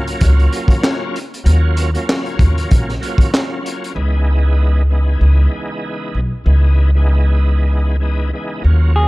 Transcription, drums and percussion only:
0.07 closed hi-hat medium
0.21 kick loud
0.21 closed hi-hat loud
0.39 closed hi-hat soft
0.53 closed hi-hat medium
0.68 kick medium
0.68 closed hi-hat medium
0.83 snare loud
0.83 clap loud
1.16 closed hi-hat medium
1.34 closed hi-hat medium
1.46 closed hi-hat medium
1.77 closed hi-hat medium
1.95 closed hi-hat soft
2.09 snare loud
2.09 clap medium
2.26 closed hi-hat soft
2.39 kick loud
2.39 closed hi-hat medium
2.58 closed hi-hat medium
2.71 kick loud
2.71 closed hi-hat medium
2.89 snare soft
2.89 closed hi-hat soft
3.03 closed hi-hat medium
3.18 kick medium
3.18 closed hi-hat medium
3.34 snare loud
3.34 clap loud
3.66 closed hi-hat medium
3.84 closed hi-hat medium

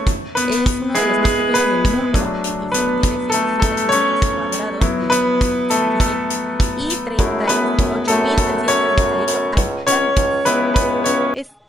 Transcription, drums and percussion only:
0.07 kick medium
0.07 closed hi-hat medium
0.37 closed hi-hat medium
0.52 closed hi-hat soft
0.66 kick loud
0.66 closed hi-hat medium
0.95 closed hi-hat medium
1.25 kick medium
1.25 closed hi-hat medium
1.55 closed hi-hat medium
1.85 kick loud
1.85 closed hi-hat medium
2.14 kick medium
2.14 closed hi-hat medium
2.44 closed hi-hat medium
2.74 closed hi-hat medium
3.03 kick medium
3.03 closed hi-hat medium
3.32 closed hi-hat medium
3.62 kick medium
3.62 closed hi-hat medium
3.77 closed hi-hat soft
3.92 closed hi-hat medium
4.22 kick loud
4.22 closed hi-hat medium
4.52 closed hi-hat medium
4.81 kick medium
4.81 closed hi-hat medium
5.12 closed hi-hat medium
5.41 kick medium
5.41 closed hi-hat medium
5.70 closed hi-hat medium
6.00 kick medium
6.00 closed hi-hat medium
6.30 closed hi-hat medium
6.60 kick medium
6.60 closed hi-hat medium
6.90 closed hi-hat medium
7.19 kick medium
7.19 closed hi-hat medium
7.49 closed hi-hat medium
7.79 kick loud
7.79 closed hi-hat medium
8.08 closed hi-hat medium
8.37 kick medium
8.37 closed hi-hat medium
8.68 closed hi-hat medium
8.98 kick loud
8.98 closed hi-hat medium
9.28 closed hi-hat medium
9.57 kick medium
9.57 closed hi-hat medium
9.87 closed hi-hat medium
10.16 kick medium
10.16 closed hi-hat medium
10.46 closed hi-hat medium
10.76 kick medium
10.76 closed hi-hat medium
11.05 closed hi-hat medium

